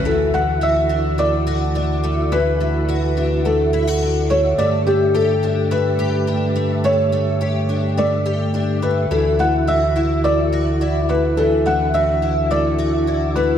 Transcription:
<<
  \new Staff \with { instrumentName = "Felt piano" } { \time 4/4 \key d \major \tempo 4 = 106 a'8 fis''8 e''4 d''2 | b'2 a'4. cis''8 | d''8 g'8 a'4 b'2 | cis''2 d''4. b'8 |
a'8 fis''8 e''4 d''4. b'8 | a'8 fis''8 e''4 d''4. b'8 | }
  \new Staff \with { instrumentName = "Tonewheel organ" } { \time 4/4 \key d \major e'1~ | e'1 | a1~ | a1 |
e'1 | d'1 | }
  \new Staff \with { instrumentName = "Tonewheel organ" } { \clef bass \time 4/4 \key d \major << { <d, fis'>1~ | <d, fis'>1 | <g, g'>1~ | <g, g'>1 |
<d, fis'>1~ | <d, fis'>1 | } \\ { d1~ | d1~ | d1~ | d1~ |
d1~ | d1 | } >> }
  \new Staff \with { instrumentName = "Twelve-string acoustic guitar" } { \time 4/4 \key d \major e8 a8 fis'8 d'8 a8 fis'8 d'8 a8 | e8 a8 fis'8 d'8 a8 e'16 fis'16 d'8 a8 | a8 a8 g'8 d'8 a8 g'8 d'8 a8 | a8 a8 g'8 d'8 a8 g'8 d'8 a8 |
e8 a8 fis'8 e'8 a8 fis'8 e'8 a8 | e8 a8 fis'8 e'8 a8 fis'8 e'8 a8 | }
>>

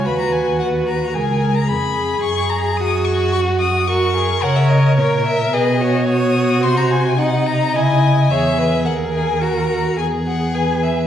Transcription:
<<
  \new Staff \with { instrumentName = "Violin" } { \time 4/4 \key fis \major \tempo 4 = 109 b''16 ais''16 gis''8 fis''8 ais''8 gis''8. ais''16 b''4 | cis'''8 ais''8 dis'''8 cis'''8 cis'''8 dis'''8 cis'''4 | \key b \major fis''16 e''16 dis''8 cis''8 e''8 dis''4 dis'''4 | c'''16 bes''16 gis''8 ges''8 bes''8 gis''4 e''4 |
fis''8 gis''8 ais''4 gis''8 fis''8 gis''8 e''8 | }
  \new Staff \with { instrumentName = "Viola" } { \time 4/4 \key fis \major b'4 b'4 ais'4 gis'4~ | gis'2 fis'4 ais'4 | \key b \major cis''4 ais'4 b'8 cis''4. | c''4 ees''2 cis''8 b'8 |
ais'2 gis'4 b'4 | }
  \new Staff \with { instrumentName = "Violin" } { \time 4/4 \key fis \major fis'2 gis'4 gis'4~ | gis'4 fis'2 fis'8 gis'8 | \key b \major ais'4 ais'4 gis'8 fis'8 fis'4~ | fis'4 ees'4 e'4 gis'8 gis'8~ |
gis'4 fis'8 fis'8 gis'2 | }
  \new Staff \with { instrumentName = "Cello" } { \clef bass \time 4/4 \key fis \major dis,2 cis,4 eis,4 | fis,1 | \key b \major cis4 ais,4 b,2 | c2 cis4 e,4 |
dis,2 e,2 | }
>>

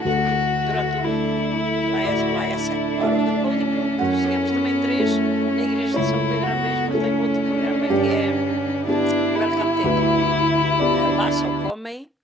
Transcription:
<<
  \new Staff \with { instrumentName = "String section" } { \time 4/4 \key d \major \tempo 4 = 62 <e' a' e''>1 | <e' a' cis''>1 | <d g' b'>1 | }
  \new Staff \with { instrumentName = "Felt piano" } { \time 4/4 \key d \major << { a'2 d''4 e''4 | fis''2 cis''4 r4 | g'2 b'4 d''4 | } \\ { d,4 <a e' a'>4 a,4 <a e' a'>4 | fis,4 <a e' a'>4 cis,4 <a e' a'>4 | g,4 <b d' g'>4 d,4 <b d' g'>4 | } >> }
  \new Staff \with { instrumentName = "Violin" } { \time 4/4 \key d \major fis'4 e'2 d'8 cis'8~ | cis'2 e'8 fis'8 cis'4~ | cis'4 d'8 e'2~ e'8 | }
  \new Staff \with { instrumentName = "Cello" } { \time 4/4 \key d \major fis'4 d'8 e'8 fis'8 d'4. | cis'8 b8 a8 cis'8 a8 b8 cis'8 d'8~ | d'4 e'2 d'4 | }
>>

